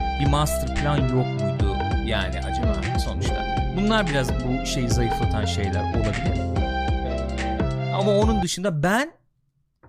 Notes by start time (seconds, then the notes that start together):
Already playing: C2 C3 G3 E4 G5
0.26 C2, kick, closed hi-hat
0.47 E5
0.56 closed hi-hat
0.67 F5, closed hi-hat
0.76 G5, clap, closed hi-hat
0.98 C3 E5, kick, cross-stick
1.09 closed hi-hat
1.18 F5
1.39 E5, closed hi-hat
1.59 C2 G5, kick, closed hi-hat
1.80 G2, cross-stick
1.91 C2, kick, closed hi-hat
2.12 E5
2.22 closed hi-hat
2.32 F5, closed hi-hat
2.42 G5, closed hi-hat
2.63 C2 E5, kick
2.74 closed hi-hat
2.84 C3 G5, clap
2.95 C2, kick, closed hi-hat
3.01 closed hi-hat, open hi-hat
3.08 closed hi-hat
3.15 G2
3.20 C3 G#3
3.25 F1 F3 C4 F4 G#4 G5, kick, closed hi-hat
3.30 C5
3.57 F1, kick, closed hi-hat
3.78 F5
3.87 closed hi-hat
3.98 G5, closed hi-hat
4.08 G#5, clap, closed hi-hat
4.29 F1 E5, kick, cross-stick
4.40 closed hi-hat
4.49 F5
4.70 E5, closed hi-hat
4.91 F1 G5, kick, closed hi-hat
5.11 cross-stick
5.22 F2, kick, closed hi-hat
5.42 F5, cross-stick
5.53 closed hi-hat
5.64 G5, closed hi-hat
5.73 G#5, closed hi-hat
5.94 F1 E5, kick
6.05 clap, closed hi-hat
6.15 F5, clap
6.26 F2, kick, closed hi-hat
6.33 C3 G#3 F4, open hi-hat
6.38 C5
6.51 C3 G3
6.56 C2 C3 G3 E4 G5, kick, closed hi-hat
6.61 C5
6.88 C2, kick, closed hi-hat
7.09 E5
7.18 closed hi-hat
7.29 F5, closed hi-hat
7.39 G5, clap, closed hi-hat
7.60 C3 E5, kick, cross-stick
7.71 closed hi-hat
7.80 F5
8.01 E5, closed hi-hat
8.21 C2 G5, kick, closed hi-hat